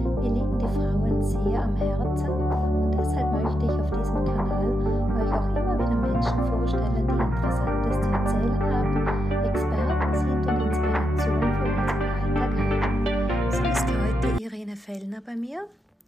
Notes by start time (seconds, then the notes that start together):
Already playing: A#1 A#2 C3 F3 A#3 C4 F4 A#4
0.05 C4 F4 C5
0.16 G1 G2 D3 G3 A#3 D4 G4 A#4
0.40 D4 G4 C5
0.51 G2 G3 A#3 D4 G4
0.64 clap
0.75 D4 G4 D5
1.11 D4 G4 A4
1.33 G2 G3 A#3 D4 G4
1.46 D4 G4 A4
1.57 clap
1.81 D4 G4 D5
2.04 D2 F#3 A3 D4 F#4 A4
2.28 D4 F#4 C5
2.38 F#3 A3 D4 F#4 F#5
2.51 clap
2.63 D4 F#4 D5
2.98 D4 F#4 A4 F#5
3.10 F#5
3.20 F#3 A3 D4 F#4
3.33 D4 F#4 A4
3.45 clap
3.69 D4 F#4 D5
3.91 G1 G2 G3 A#3 D4 G4 A#4
4.15 D4 G4 C5
4.26 G2 G3 A#3 D4 G4
4.39 clap
4.50 D4 G4 D5
4.86 D4 G4 A4
5.08 G2 G3 A#3 D4 G4
5.21 D4 G4 A4
5.32 clap
5.56 D4 G4 D5
5.79 A#1 A#2 C3 F3 A#3 C4 F4 A#4
6.03 C4 F4 C5
6.13 A#2 F3 A#3 C4 F4 F5
6.26 clap
6.38 C4 F4 D5
6.73 C4 F4 G4
7.08 C4 F4 G4
7.19 A#2 F3 A#3 C4 D#4, clap
7.31 A#2 F3 A#3 C4 A#4
7.43 C4 F4 D5
7.66 G1 G2 D3 G3 A#3 D4 G4 A#4
7.90 D4 G4 C5
8.01 G2 G3 A#3 D4 G4
8.14 clap
8.25 D4 G4 D5
8.61 D4 G4 A4
8.83 G2 G3 A#3 D4 G4
8.96 D4 G4 A4
9.07 clap
9.31 D4 G4 D5
9.54 D2 D3 F#3 A3 D4 F#4 A4
9.78 D4 F#4 C5
9.88 F#3 A3 D4 F#4 F#5
10.01 clap
10.13 D4 F#4 D5
10.48 D4 F#4 A4 F#5
10.60 F#5
10.70 F#3 A3 D4 F#4
10.83 D4 F#4 A4
10.95 clap
11.18 D4 F#4 D5
11.41 G1 G2 G3 A#3 D4 G4 A#4
11.65 D4 G4 C5
11.76 G2 G3 A#3 D4 G4
11.89 clap
12.01 D4 G4 D5
12.36 D4 G4 A4
12.58 G2 G3 A#3 D4 G4
12.71 D4 G4 A4
12.82 clap
13.06 D4 G4 D5
13.29 A#1 A#2 C3 F3 A#3 C4 F4 A#4
13.53 C4 F4 C5
13.63 A#2 F3 A#3 C4 F4 F5
13.76 clap
13.88 C4 F4 D5
14.23 C4 F4 G4